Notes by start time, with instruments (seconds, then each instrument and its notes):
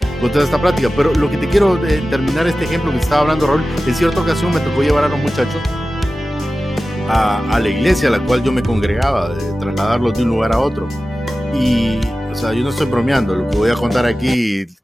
0.01 fingered electric bass F1, grand piano F3, analog synth pad F3 A3 A4, lead electric guitar C4 C5, kick, closed hi-hat
0.20 grand piano F3
0.39 grand piano F3, lead electric guitar A3 A4, closed hi-hat
0.58 grand piano F3
0.77 grand piano F3, snare, closed hi-hat
0.96 grand piano F3
1.14 fingered electric bass C2, grand piano F3, kick, closed hi-hat
1.33 grand piano F3
1.51 grand piano A3, kick, closed hi-hat
1.71 grand piano F3
1.90 grand piano F3, lead electric guitar A3 A4, kick, closed hi-hat
2.09 grand piano F3
2.27 fingered electric bass B1, grand piano F3, lead electric guitar B3 B4, snare, closed hi-hat
2.46 grand piano F3
2.65 fingered electric bass F1, grand piano F3, snare, closed hi-hat
2.83 grand piano F3
3.01 fingered electric bass E1, grand piano E3, analog synth pad E3 G4, kick, closed hi-hat
3.05 lead electric guitar C4 C5
3.19 grand piano E3
3.39 grand piano E3, closed hi-hat
3.54 grand piano E3, lead electric guitar B4
3.77 grand piano E3, lead electric guitar E4 E5, snare, closed hi-hat
3.96 grand piano E3
4.14 fingered electric bass G1, grand piano E3, lead electric guitar E5, closed hi-hat
4.18 lead electric guitar E4
4.34 grand piano E3
4.52 grand piano C4, lead electric guitar C4 C5, closed hi-hat
4.71 grand piano E3
4.90 grand piano E3, lead electric guitar D4 D5, kick, closed hi-hat
5.08 grand piano E3
5.27 grand piano E3, lead electric guitar E4 E5, snare, closed hi-hat
5.47 grand piano E3
5.64 fingered electric bass F1, grand piano E3, lead electric guitar E4 E5, kick, snare, closed hi-hat
5.83 grand piano E3
6.02 fingered electric bass G1, analog synth pad G3 D4 D5, grand piano G3, lead electric guitar D4 D5, kick, closed hi-hat
6.21 grand piano G3
6.39 grand piano G3, lead electric guitar C4 C5, closed hi-hat
6.58 grand piano G3
6.77 grand piano G3, lead electric guitar B3 B4, snare, closed hi-hat
6.96 grand piano G3
7.15 fingered electric bass D2, grand piano G3, kick, closed hi-hat
7.34 grand piano G3
7.52 grand piano D4, kick, closed hi-hat
7.70 grand piano G3
7.89 grand piano G3, kick, closed hi-hat
8.09 grand piano G3
8.27 fingered electric bass B1, grand piano G3, snare
8.46 grand piano G3, high tom
8.65 fingered electric bass F1, grand piano G3, mid tom
8.83 grand piano G3, floor tom
9.02 fingered electric bass G1, grand piano G3, analog synth pad G3 D4 B4, kick, closed hi-hat
9.39 grand piano D4, closed hi-hat
9.77 grand piano G4, cross-stick, closed hi-hat
10.15 fingered electric bass D2, grand piano B4, closed hi-hat
10.52 kick, closed hi-hat
10.90 closed hi-hat
11.27 grand piano D5, cross-stick, closed hi-hat
11.65 fingered electric bass F1, cross-stick, closed hi-hat
12.02 fingered electric bass G1, grand piano D3, kick, closed hi-hat
12.40 grand piano D4, closed hi-hat
12.77 grand piano G4, cross-stick, closed hi-hat
13.15 fingered electric bass D2, grand piano B4 D5, closed hi-hat
13.53 grand piano D5, kick, snare
13.89 grand piano F5, snare
14.27 lead electric guitar B4, grand piano D5 G5, snare